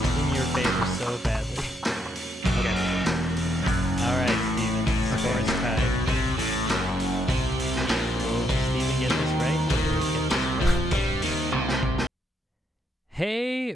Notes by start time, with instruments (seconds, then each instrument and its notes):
Already playing: tonewheel organ F#3 C#4 F#4 C#5
0.02 fingered electric bass E1, overdriven electric guitar E2, kick, open hi-hat
0.35 open hi-hat
0.63 fingered electric bass F#1, overdriven electric guitar F#2, snare, open hi-hat
0.94 open hi-hat
1.25 kick, open hi-hat
1.55 open hi-hat
1.85 snare, open hi-hat
2.16 open hi-hat
2.44 fingered electric bass F#1, overdriven electric guitar F#2, tonewheel organ E5, kick, crash
2.76 open hi-hat
3.04 fingered electric bass E1, overdriven electric guitar E2, snare, open hi-hat
3.37 open hi-hat
3.64 fingered electric bass F#1, overdriven electric guitar F#2, kick, open hi-hat
3.97 open hi-hat
4.26 fingered electric bass A1, overdriven electric guitar A2, snare, open hi-hat
4.57 open hi-hat
4.86 fingered electric bass A1, overdriven electric guitar A2, kick, open hi-hat
5.18 open hi-hat
5.46 fingered electric bass F#1, overdriven electric guitar F#2, snare, open hi-hat
5.77 fingered electric bass B1, overdriven electric guitar B2, kick, open hi-hat
6.07 fingered electric bass C2, overdriven electric guitar C3, kick, open hi-hat
6.38 fingered electric bass A1, overdriven electric guitar A2, open hi-hat
6.67 fingered electric bass F#1, overdriven electric guitar F#2, snare, open hi-hat
7.00 open hi-hat
7.27 fingered electric bass C2, overdriven electric guitar C3, tonewheel organ G3 C4 G4 C5, kick, open hi-hat
7.59 open hi-hat
7.75 snare
7.88 fingered electric bass A#1, overdriven electric guitar A#2, snare, open hi-hat
8.19 open hi-hat
8.49 fingered electric bass C2, overdriven electric guitar C3, kick, open hi-hat
8.80 open hi-hat
9.09 fingered electric bass D#2, overdriven electric guitar D#3, snare, open hi-hat
9.40 open hi-hat
9.69 fingered electric bass D#2, overdriven electric guitar D#3, kick, open hi-hat
10.01 open hi-hat
10.30 fingered electric bass C2, overdriven electric guitar C3, snare, open hi-hat
10.60 fingered electric bass F2, overdriven electric guitar F3, kick, open hi-hat
10.91 fingered electric bass G2, overdriven electric guitar G3, kick, open hi-hat
11.22 fingered electric bass D#2, overdriven electric guitar D#3, open hi-hat
11.52 fingered electric bass C2, overdriven electric guitar C3, high tom
11.68 snare
11.83 kick
11.98 snare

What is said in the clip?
in your favor so badly. Okay. All right, Steven. Score Okay. is tied. Will Steven get this right or will he get this wrong? Hey,